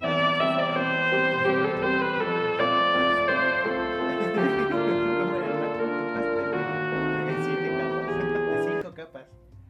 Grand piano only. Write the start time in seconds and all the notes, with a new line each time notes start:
0.04 E2
0.40 G3 C4 G4
0.76 G3 C4 G4
1.11 G3 C4 G4
1.47 G3 C4 G4
1.84 G3 C4 G4
2.21 F2
2.59 A3 C4 F4
2.94 A3 C4 F4
3.29 A3 C4 F4
3.64 A3 C4 F4
4.00 A3 C4 F4
4.36 D2
4.73 A#3 D4 F4
5.08 A#3 D4 F4
5.46 A#3 D4 F4
5.82 A#3 D4 F4
6.17 A#3 D4 F4
6.54 D#2
6.92 A3 C4 D#4
7.28 E2
7.67 A3 C4 E4
8.07 E2
8.47 B3 D4 E4